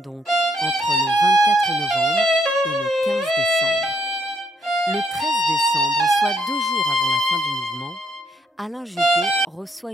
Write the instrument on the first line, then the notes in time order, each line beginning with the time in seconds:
violin
0.27 F5
0.57 G5
0.82 A#5
1.09 G#5
1.63 G5
1.90 F5
2.17 E5
2.46 C#5
2.73 C#5
2.84 C5
3.27 E5
3.83 G5
4.64 F5
4.94 G5
5.20 A#5
6.00 G#5
6.25 G5
6.39 C6
8.98 F5
9.25 G5